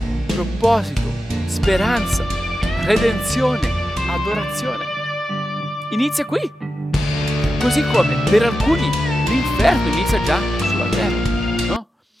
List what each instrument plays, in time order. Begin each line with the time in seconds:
Already playing: fingered electric bass A#1, clean electric guitar A#2 D3 A#3
0.29 fingered electric bass A#1, clean electric guitar A#2 D3, snare, ride
0.63 fingered electric bass G2, clean electric guitar A#2 D3, ride
0.97 fingered electric bass A#2, clean electric guitar A#2 D3, kick, ride
1.29 fingered electric bass F2, clean electric guitar A#2 D3 A#3, ride
1.63 fingered electric bass F1, clean electric guitar F2 C3 F3, lead electric guitar F5, kick, ride
1.95 fingered electric bass F1, lead electric guitar D5, ride
2.13 kick
2.29 fingered electric bass F1, clean electric guitar F2 C3, ride
2.62 fingered electric bass F1, clean electric guitar F2 C3 F3, lead electric guitar E5, kick, ride
2.96 fingered electric bass F1, clean electric guitar C3, lead electric guitar D5, snare, ride
3.29 fingered electric bass D2, clean electric guitar F2 C3, ride
3.63 fingered electric bass F2, clean electric guitar F2 C3, lead electric guitar D5, kick, ride
3.95 fingered electric bass C2, clean electric guitar F2 C3 F3, lead electric guitar C5, ride
4.29 clean electric guitar G2 D3 G3, lead electric guitar D5
4.64 clean electric guitar G2 D3
4.96 clean electric guitar G2 D3
5.29 clean electric guitar G2 D3 G3
5.62 clean electric guitar G2 D3
5.96 clean electric guitar G2 D3
6.27 clean electric guitar G2 D3
6.61 clean electric guitar G2 D3 G3
6.94 fingered electric bass D2, distorted electric guitar D3 A3 D4, clean electric guitar D3, kick, crash
7.27 clean electric guitar A3, ride
7.44 kick
7.61 fingered electric bass D2, clean electric guitar F#4, lead electric guitar F#5, ride
7.94 fingered electric bass C3, clean electric guitar D4, lead electric guitar E5, ride
8.26 fingered electric bass D2, clean electric guitar F#4, lead electric guitar D5, snare, ride
8.60 clean electric guitar A3, lead electric guitar B4, kick, ride
8.77 snare
8.93 fingered electric bass D2, clean electric guitar D4, ride
9.13 lead electric guitar A4
9.26 fingered electric bass B1, distorted electric guitar D3 A3 D4, clean electric guitar A3, lead electric guitar C5, ride
9.59 fingered electric bass A#1, distorted electric guitar A#2 F3 A#3, clean electric guitar A#2, kick, ride
9.63 lead electric guitar A#4
9.93 clean electric guitar A#3, ride
10.09 kick
10.26 fingered electric bass A#1, clean electric guitar F4, lead electric guitar D5, ride
10.59 fingered electric bass G2, clean electric guitar D4, lead electric guitar E5, ride
10.92 fingered electric bass A#1, clean electric guitar F4, snare, ride
10.96 lead electric guitar F5
11.26 clean electric guitar A#3, kick, ride
11.58 fingered electric bass A#1, clean electric guitar D4, ride